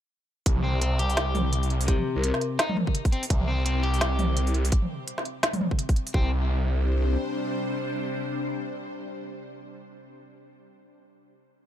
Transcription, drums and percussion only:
0.46 kick, closed hi-hat
0.56 mid tom
0.81 closed hi-hat
0.99 closed hi-hat
1.10 open hi-hat
1.17 snare, closed hi-hat
1.35 mid tom, open hi-hat
1.53 closed hi-hat
1.63 open hi-hat
1.70 closed hi-hat
1.81 open hi-hat
1.88 kick, closed hi-hat
1.98 mid tom
2.24 closed hi-hat
2.34 snare
2.41 closed hi-hat
2.59 snare, closed hi-hat
2.69 mid tom
2.77 mid tom
2.87 kick
2.95 closed hi-hat
3.05 kick, open hi-hat
3.12 closed hi-hat
3.23 open hi-hat
3.30 kick, closed hi-hat
3.41 mid tom
3.66 closed hi-hat
3.83 closed hi-hat
3.94 open hi-hat
4.01 snare, closed hi-hat
4.19 mid tom, open hi-hat
4.37 closed hi-hat
4.47 open hi-hat
4.54 closed hi-hat
4.65 open hi-hat
4.72 kick, closed hi-hat
4.82 mid tom
5.08 closed hi-hat
5.18 snare
5.25 closed hi-hat
5.43 snare, closed hi-hat
5.53 mid tom, open hi-hat
5.61 mid tom
5.71 kick
5.79 closed hi-hat
5.89 kick, open hi-hat
5.96 closed hi-hat
6.07 open hi-hat
6.14 kick

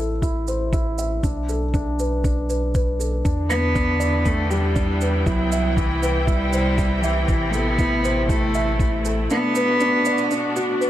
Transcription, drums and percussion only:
0.22 kick, shaker
0.47 shaker
0.73 kick, shaker
0.98 shaker
1.23 kick, shaker
1.49 shaker
1.74 kick, shaker
1.99 shaker
2.24 kick, shaker
2.50 shaker
2.75 kick, shaker
3.00 shaker
3.25 kick, shaker
3.50 shaker
3.76 kick, shaker
4.01 shaker
4.26 kick, shaker
4.51 shaker
4.76 kick, shaker
5.01 shaker
5.26 kick, shaker
5.52 shaker
5.77 kick, shaker
6.03 shaker
6.27 kick, shaker
6.53 shaker
6.78 kick, shaker
7.03 shaker
7.28 kick, shaker
7.53 shaker
7.79 kick, shaker
8.05 shaker
8.29 kick, shaker
8.54 shaker
8.79 kick, shaker
9.05 shaker
9.30 shaker
9.55 shaker
9.80 shaker
10.05 shaker
10.18 shaker
10.31 shaker
10.56 shaker
10.82 shaker

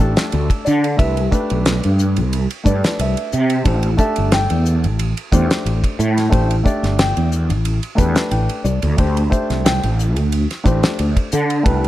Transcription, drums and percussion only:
0.17 snare, ride
0.32 ride
0.50 kick, ride
0.66 hi-hat pedal
0.84 ride
0.99 kick, ride
1.17 ride
1.32 kick, hi-hat pedal
1.50 ride
1.66 snare, ride
1.83 ride
1.99 hi-hat pedal
2.16 ride
2.33 ride
2.50 ride
2.66 kick, hi-hat pedal
2.84 snare, ride
2.99 ride
3.17 ride
3.32 hi-hat pedal
3.50 ride
3.65 kick, ride
3.83 ride
3.98 kick, hi-hat pedal
4.16 ride
4.32 snare, ride
4.50 ride
4.65 hi-hat pedal
4.84 ride
4.99 ride
5.17 ride
5.32 kick, hi-hat pedal
5.51 snare, ride
5.66 ride
5.84 kick, ride
6.00 hi-hat pedal
6.18 snare, ride
6.33 kick, ride
6.51 ride
6.66 kick, hi-hat pedal
6.84 snare, ride
6.99 snare, ride
7.17 ride
7.32 hi-hat pedal
7.50 ride
7.65 ride
7.83 ride
7.98 kick, hi-hat pedal
8.15 snare, ride
8.31 ride
8.49 ride
8.65 hi-hat pedal
8.82 ride
8.98 kick, ride
9.17 ride
9.32 kick, hi-hat pedal
9.50 snare, ride
9.66 snare, ride
9.83 ride
9.99 hi-hat pedal
10.16 ride
10.32 ride
10.51 snare, ride
10.66 kick, hi-hat pedal
10.83 snare, ride
10.99 ride
11.17 kick, ride
11.32 hi-hat pedal
11.50 ride
11.66 kick, ride
11.84 ride

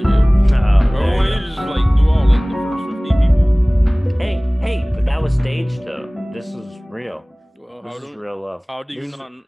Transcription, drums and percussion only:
0.04 kick, closed hi-hat
0.24 kick, closed hi-hat
0.33 kick
0.62 kick
0.81 snare, clap, closed hi-hat
1.00 closed hi-hat
1.05 closed hi-hat
1.10 closed hi-hat
1.14 closed hi-hat
1.19 closed hi-hat
1.25 closed hi-hat
1.32 closed hi-hat
1.38 closed hi-hat
1.57 closed hi-hat
1.76 closed hi-hat, open hi-hat
1.81 closed hi-hat
1.86 kick, closed hi-hat
1.91 closed hi-hat
2.15 kick, closed hi-hat
2.34 snare, clap, closed hi-hat
2.53 closed hi-hat
2.72 closed hi-hat
2.78 closed hi-hat
2.85 closed hi-hat
2.91 closed hi-hat
3.10 kick, closed hi-hat
3.29 kick, closed hi-hat
3.39 kick
3.68 kick
3.87 snare, clap, closed hi-hat
4.06 closed hi-hat
4.11 closed hi-hat
4.15 closed hi-hat
4.20 closed hi-hat
4.25 closed hi-hat
4.31 closed hi-hat
4.38 closed hi-hat
4.44 closed hi-hat
4.63 closed hi-hat
4.82 closed hi-hat
4.92 kick
5.20 kick, closed hi-hat
5.39 snare, clap, closed hi-hat
5.59 closed hi-hat
5.78 closed hi-hat
5.97 snare, closed hi-hat

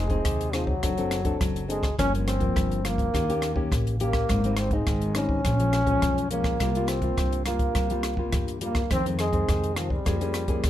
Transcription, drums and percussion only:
0.10 kick, closed hi-hat
0.25 kick, cross-stick, closed hi-hat
0.41 closed hi-hat
0.53 cross-stick, closed hi-hat
0.67 kick
0.83 kick, cross-stick, closed hi-hat
0.98 closed hi-hat
1.11 cross-stick, closed hi-hat
1.25 kick, closed hi-hat
1.41 kick, cross-stick, closed hi-hat
1.56 closed hi-hat
1.70 closed hi-hat
1.83 kick, cross-stick, closed hi-hat
1.99 kick, cross-stick, closed hi-hat
2.15 closed hi-hat
2.28 cross-stick, closed hi-hat
2.40 kick, closed hi-hat
2.56 kick, cross-stick, closed hi-hat
2.72 closed hi-hat
2.85 cross-stick, closed hi-hat
2.98 kick, closed hi-hat
3.14 kick, cross-stick, closed hi-hat
3.30 closed hi-hat
3.42 cross-stick, closed hi-hat
3.56 kick
3.72 kick, cross-stick, closed hi-hat
3.87 closed hi-hat
4.00 closed hi-hat
4.13 kick, cross-stick, closed hi-hat
4.29 kick, cross-stick, closed hi-hat
4.44 closed hi-hat
4.57 cross-stick, closed hi-hat
4.71 kick, closed hi-hat
4.87 kick, cross-stick, closed hi-hat
5.02 closed hi-hat
5.15 cross-stick, closed hi-hat
5.29 kick
5.45 kick, cross-stick, closed hi-hat
5.60 closed hi-hat
5.73 cross-stick, closed hi-hat
5.87 kick, closed hi-hat
6.02 kick, cross-stick, closed hi-hat
6.18 closed hi-hat
6.31 closed hi-hat
6.44 kick, cross-stick, closed hi-hat
6.60 kick, cross-stick, closed hi-hat
6.75 closed hi-hat
6.88 cross-stick, closed hi-hat
7.02 kick, closed hi-hat
7.18 kick, cross-stick, closed hi-hat
7.33 closed hi-hat
7.46 cross-stick, closed hi-hat
7.59 kick, closed hi-hat
7.75 kick, cross-stick, closed hi-hat
7.90 closed hi-hat
8.03 cross-stick, closed hi-hat
8.17 kick
8.32 kick, cross-stick, closed hi-hat
8.48 closed hi-hat
8.61 closed hi-hat
8.75 kick, cross-stick, closed hi-hat
8.91 kick, cross-stick, closed hi-hat
9.06 closed hi-hat
9.19 cross-stick, closed hi-hat
9.33 kick, closed hi-hat
9.48 kick, cross-stick, closed hi-hat
9.64 closed hi-hat
9.76 cross-stick, closed hi-hat
9.90 kick
10.06 kick, cross-stick, closed hi-hat
10.21 closed hi-hat
10.34 cross-stick, closed hi-hat
10.48 kick, closed hi-hat
10.64 kick, cross-stick, closed hi-hat

